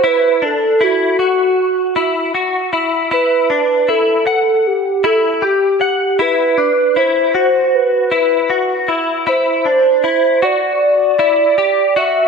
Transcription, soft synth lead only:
\new Staff \with { instrumentName = "Soft synth lead" } { \time 4/4 \key e \minor \tempo 4 = 78 b'8 a'8 fis'2 r4 | b'4 a'4 g'8 a'8 g'4 | b'4 c''4 b'4. r8 | c''4. d''2 e''8 | }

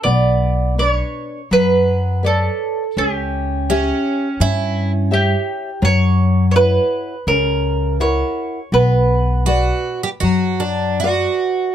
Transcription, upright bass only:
\new Staff \with { instrumentName = "Upright bass" } { \clef bass \time 4/4 \key b \minor \tempo 4 = 82 b,,2 fis,2 | cis,2 g,2 | fis,2 cis,2 | b,,2 fis,2 | }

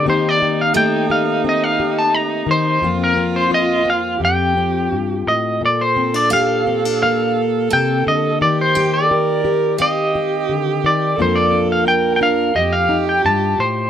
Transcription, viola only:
\new Staff \with { instrumentName = "Viola" } { \time 4/4 \key bes \major \tempo 4 = 87 ees'1 | f'2 g'4. r8 | a'1 | g'4 bes'4 g'2 |
a'4 bes'4 g'2 | }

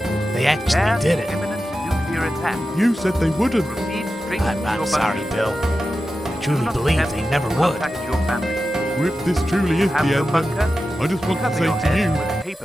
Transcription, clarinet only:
\new Staff \with { instrumentName = "Clarinet" } { \time 4/4 \key c \minor \tempo 4 = 96 c''8. g''16 f''8 d''4~ d''16 aes''16 g''8 g'8~ | g'8. d''8. c''4. d''8 c''8~ | c''8 bes'4 aes'4 r8 d''8 c''8 | bes'16 c''16 ees''8. d''16 c''4 aes'8 g'8 aes'8~ |
aes'4 bes'8 r8 c''4 d''8 c''8 | }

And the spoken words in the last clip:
they actually Prepare did for it. imminent nuclear attack. You said they wouldn't. Proceed straight I'm, to I'm your sorry, bunkers. Bill. I truly believe attempt they to never would. Contact your family. If this truly is the no end, then bunker, I just want to Cover say your to head you, with a paper